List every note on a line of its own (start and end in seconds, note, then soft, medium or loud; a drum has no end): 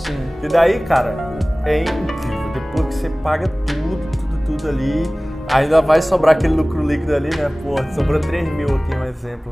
0.00 0.29 F1 loud
0.00 1.83 D#3 medium
0.00 1.83 A3 medium
0.00 2.73 A3 medium
0.00 1.83 D#4 medium
0.00 1.84 F#4 loud
0.00 1.85 F#4 medium
0.00 1.82 C5 medium
0.05 clap loud
0.05 closed hi-hat medium
0.28 0.86 A1 loud
0.50 0.93 C#5 medium
0.50 closed hi-hat medium
0.84 1.38 F1 loud
0.96 1.17 D#5 medium
0.96 closed hi-hat medium
1.19 1.61 F5 medium
1.41 2.73 B1 loud
1.41 kick medium
1.41 closed hi-hat medium
1.64 1.85 F#5 medium
1.85 2.76 D3 medium
1.85 2.76 A3 medium
1.85 2.75 C#4 medium
1.85 2.78 D4 medium
1.85 2.76 E4 medium
1.85 2.76 C#5 medium
1.85 2.08 A5 medium
1.85 clap loud
1.85 closed hi-hat medium
1.89 2.79 E4 medium
2.09 2.31 B4 medium
2.09 2.31 D5 medium
2.09 2.74 C#6 medium
2.32 2.54 A4 medium
2.32 2.53 C#5 medium
2.54 2.98 G#4 medium
2.54 2.98 B4 medium
2.74 3.24 F1 loud
2.74 5.44 C4 medium
2.74 5.46 C#4 medium
2.74 kick loud
2.74 closed hi-hat medium
2.78 9.08 C#3 medium
2.78 6.38 G#3 medium
2.78 6.38 D#4 loud
2.78 5.47 D#4 medium
2.78 6.37 C5 medium
2.82 5.49 G#4 medium
3.23 3.44 F2 loud
3.45 4.11 G#1 loud
3.45 kick medium
3.68 clap loud
3.68 closed hi-hat medium
4.13 6.37 G#1 loud
4.13 kick loud
4.13 closed hi-hat medium
4.59 closed hi-hat medium
5.05 closed hi-hat medium
5.50 clap loud
5.50 closed hi-hat medium
5.73 5.95 G#4 medium
5.73 5.95 F5 medium
5.96 6.18 F4 medium
5.96 6.17 C#5 medium
6.19 6.39 C#4 medium
6.19 6.62 A#4 medium
6.37 7.96 D#2 loud
6.37 9.08 G3 medium
6.37 9.08 A#3 medium
6.37 9.08 C#4 medium
6.37 8.21 F4 medium
6.37 kick loud
6.37 closed hi-hat medium
6.43 9.08 F4 medium
6.43 9.08 G4 medium
7.32 clap loud
7.32 closed hi-hat medium
7.77 7.99 D#5 medium
7.77 7.99 G5 medium
7.77 closed hi-hat medium
8.00 8.48 D#2 loud
8.00 8.22 C5 medium
8.00 8.22 D#5 medium
8.00 kick medium
8.22 9.08 G4 medium
8.22 8.45 A#4 medium
8.22 8.44 C#5 medium
8.22 closed hi-hat medium
8.45 8.67 F2 loud
8.45 8.67 C5 medium
8.68 9.08 D#2 loud
8.68 8.90 G4 medium
8.68 8.90 A#4 medium
8.68 kick medium
8.68 closed hi-hat medium
8.91 9.08 D#4 medium
8.91 9.08 G4 medium
8.91 cross-stick loud